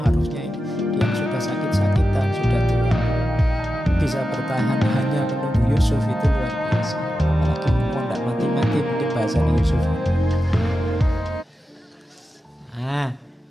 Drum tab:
HH |xxxxx-xxxxxxx-xx|xxxxx-xxxxxxx-xx|xxxxx-xxxxxxx-xx|
SD |----o-------o---|----o-------o---|----o-------o---|
BD |o-------o-----o-|o------oo-o-----|o-------o-----o-|